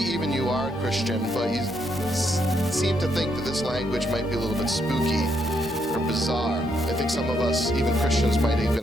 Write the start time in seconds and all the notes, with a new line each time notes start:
Already playing: G1 G2 A#3 G4 A#4 A#5
0.21 G3 D4 A#4 D5 A5
0.47 A#3 G4 A#4
0.72 G1 G2 G3 D4 A#4 D5 G5
0.98 A#3 G4 A#4
1.24 G3 D4 A#4 D5 F5
1.49 A#3 G4 A#4
1.73 F#1 F#2 F#3 D4 F#4 C5 F#5
1.98 A3 C4 A4 D5
2.24 F#3 D4 F#4 C5
2.49 A3 C4 A4 D5
2.71 F#1 F#2 F#3 D4 F#4 C5 D5
2.98 A3 C4 A4 D5
3.22 F#3 D4 F#4 C5
3.47 A3 C4 A4 D5
3.71 G1 G2 G3 D4 A#4 D#5
3.97 A#3 G4 D5
4.20 G3 D4 A#4 D5
4.47 A#3 G4 D5
4.70 D#2 G3 D#4 A#4 A#5
4.96 A#3 G4 D#5
5.20 G3 D#4 A#4 A5
5.47 A#3 G4 D#5
5.71 D#2 G3 D#4 A#4
5.96 A#3 G4 D#5
6.19 G3 D#4 A#4 G5
6.44 A#3 G4 D#5
6.66 D#2 G3 D#4 A#4 F5
6.90 A#3 G4
6.94 G4 D#5
7.15 G3 D#4 A#4 D#5
7.38 A#3 G4
7.44 G4 D#5
7.63 D2 G#3 F4 A#4 F5
7.88 A#3 D4 G#4 D5
8.12 G#3 F4 A#4
8.36 A#3 D4 G#4 D5
8.61 D2 G#3 F4 A#4 D5